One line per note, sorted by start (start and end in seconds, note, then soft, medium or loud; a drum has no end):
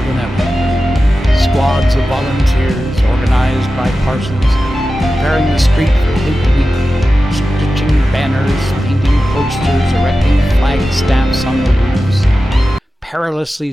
0.00 0.34 C1 medium
0.00 0.36 C2 medium
0.00 0.37 G2 medium
0.00 0.36 C3 medium
0.00 0.37 E4 medium
0.00 0.36 G4 medium
0.00 0.36 C5 medium
0.00 0.36 E5 medium
0.36 0.92 F1 medium
0.36 0.93 F2 medium
0.36 0.94 C3 medium
0.36 0.95 F3 medium
0.36 0.95 C4 medium
0.36 0.95 F4 medium
0.36 0.95 C5 medium
0.36 0.95 F5 medium
0.36 0.94 F5 medium
0.36 snare loud
0.36 open hi-hat soft
0.68 snare soft
0.94 1.23 G1 loud
0.94 1.22 G2 medium
0.94 1.23 D3 medium
0.94 1.23 G3 medium
0.94 kick loud
0.94 open hi-hat medium
1.23 1.78 F1 loud
1.23 1.80 F2 medium
1.23 1.81 C3 medium
1.23 1.81 F3 medium
1.23 1.81 C4 medium
1.23 1.82 F4 medium
1.23 1.81 C5 medium
1.23 1.82 F5 medium
1.23 kick loud
1.28 1.40 D#5 medium
1.41 1.68 F5 medium
1.53 snare loud
1.53 open hi-hat medium
1.68 2.10 D#5 loud
1.80 2.36 C1 medium
1.80 2.38 C2 medium
1.80 2.39 G2 loud
1.80 2.38 C3 medium
1.80 4.11 E4 medium
1.80 4.11 G4 medium
1.80 4.11 C5 medium
1.80 4.11 E5 medium
1.80 kick medium
2.11 3.24 C5 loud
2.11 open hi-hat soft
2.38 2.67 F1 loud
2.38 2.67 F2 medium
2.38 2.68 C3 medium
2.38 2.68 F3 loud
2.38 kick loud
2.68 2.96 C1 medium
2.68 2.92 C2 medium
2.68 2.92 G2 medium
2.68 snare medium
2.68 open hi-hat soft
2.97 3.25 C1 medium
2.97 3.24 C2 loud
2.97 3.25 G2 medium
2.97 3.25 C3 loud
2.97 kick loud
2.97 snare soft
3.25 3.81 C1 medium
3.25 3.83 C2 medium
3.25 3.83 G2 medium
3.25 3.84 C3 loud
3.25 kick loud
3.25 open hi-hat medium
3.83 4.12 F#1 loud
3.83 4.12 F#2 medium
3.83 4.12 C#3 medium
3.83 4.13 F#3 medium
3.83 snare loud
3.83 open hi-hat medium
4.12 4.40 C1 medium
4.12 4.36 C2 medium
4.12 4.36 G2 medium
4.12 5.00 E4 medium
4.12 5.00 G4 medium
4.12 5.00 C5 medium
4.12 5.00 E5 medium
4.41 4.96 C1 medium
4.41 4.98 C2 loud
4.41 4.98 G2 medium
4.41 4.98 C3 loud
4.41 kick loud
4.41 open hi-hat medium
4.45 4.72 C6 medium
4.75 4.87 A5 medium
4.89 5.02 G5 loud
4.98 5.54 F1 medium
4.98 5.55 F2 medium
4.98 5.56 C3 medium
4.98 5.57 F3 medium
4.98 5.58 C4 medium
4.98 5.58 F4 medium
4.98 5.58 C5 medium
4.98 5.58 F5 medium
4.98 snare medium
4.98 open hi-hat soft
5.03 5.16 F5 medium
5.17 5.30 G5 medium
5.32 5.45 F5 medium
5.47 5.60 D5 medium
5.56 5.85 G1 medium
5.56 5.85 G2 medium
5.56 5.85 D3 loud
5.56 5.86 G3 loud
5.56 kick loud
5.56 open hi-hat medium
5.60 5.73 C5 loud
5.73 5.87 D5 loud
5.85 6.41 F1 medium
5.85 6.41 F2 medium
5.85 6.42 C3 medium
5.85 6.43 F3 loud
5.85 7.01 C4 medium
5.85 7.01 F4 medium
5.85 7.01 C5 medium
5.85 6.02 C5 medium
5.85 7.01 F5 medium
5.85 kick loud
6.03 6.16 A4 medium
6.16 6.30 G4 loud
6.16 snare loud
6.16 open hi-hat soft
6.31 6.45 A4 loud
6.42 6.99 F1 medium
6.42 7.01 F2 loud
6.42 7.01 C3 medium
6.42 7.01 F3 loud
6.42 kick medium
6.47 7.02 C5 medium
6.73 open hi-hat soft
7.01 7.86 G1 loud
7.01 7.87 G2 medium
7.01 7.88 D3 medium
7.01 7.88 G3 medium
7.01 7.89 D4 medium
7.01 7.87 G4 medium
7.01 7.89 D5 medium
7.01 7.89 G5 medium
7.01 kick loud
7.31 snare loud
7.31 open hi-hat soft
7.88 8.44 C1 medium
7.88 8.45 C2 medium
7.88 8.45 G2 loud
7.88 8.46 C3 loud
7.88 9.60 E4 medium
7.88 9.61 G4 medium
7.88 9.61 C5 medium
7.88 9.61 E5 medium
7.88 kick loud
7.88 open hi-hat soft
8.45 8.75 F#1 loud
8.45 8.74 F#2 medium
8.45 8.74 C#3 medium
8.45 8.75 F#3 medium
8.45 snare medium
8.45 open hi-hat medium
8.74 9.04 C1 medium
8.74 8.98 C2 medium
8.74 8.99 G2 medium
8.74 snare soft
9.04 9.59 C1 medium
9.04 9.61 C2 medium
9.04 9.62 G2 medium
9.04 9.61 C3 medium
9.04 kick medium
9.04 open hi-hat medium
9.08 9.35 C6 loud
9.36 9.49 A5 medium
9.50 9.63 G5 medium
9.62 10.17 F1 medium
9.62 10.19 F2 medium
9.62 10.20 C3 medium
9.62 10.20 F3 medium
9.62 10.21 C4 medium
9.62 10.20 F4 medium
9.62 10.20 C5 medium
9.62 10.20 F5 medium
9.62 9.79 F5 loud
9.62 snare loud
9.62 open hi-hat soft
9.80 9.93 G5 medium
9.95 10.07 F5 medium
10.09 10.22 D5 medium
10.19 10.48 G1 medium
10.19 10.48 G2 loud
10.19 10.49 D3 loud
10.19 10.49 G3 medium
10.19 10.36 C5 loud
10.19 kick loud
10.19 open hi-hat medium
10.39 10.51 D5 loud
10.48 11.04 F1 medium
10.48 11.06 F2 medium
10.48 11.06 C3 loud
10.48 11.07 F3 loud
10.48 11.06 C4 medium
10.48 11.07 F4 medium
10.48 11.06 C5 medium
10.48 11.07 F5 medium
10.48 kick loud
10.54 10.66 C5 medium
10.69 10.81 A4 medium
10.80 snare loud
10.80 open hi-hat medium
10.84 10.95 G4 loud
10.97 11.09 A4 medium
11.06 11.62 C1 medium
11.06 11.64 C2 medium
11.06 11.64 G2 medium
11.06 11.64 C3 loud
11.06 12.78 E4 medium
11.06 12.78 G4 medium
11.06 12.78 C5 medium
11.06 11.65 C5 loud
11.06 12.78 E5 medium
11.06 kick loud
11.38 open hi-hat soft
11.65 11.93 F1 loud
11.65 11.93 F2 medium
11.65 11.93 C3 medium
11.65 11.93 F3 loud
11.65 kick loud
11.94 12.21 C1 medium
11.94 12.17 C2 medium
11.94 12.17 G2 medium
11.94 snare medium
11.94 open hi-hat soft
12.23 12.50 C1 medium
12.23 12.50 C2 medium
12.23 12.51 G2 medium
12.23 12.51 C3 loud
12.23 kick loud
12.23 snare soft
12.51 12.78 C1 medium
12.51 12.78 C2 medium
12.51 12.78 G2 loud
12.51 12.78 C3 loud
12.51 12.78 C6 loud
12.51 kick medium
12.51 open hi-hat medium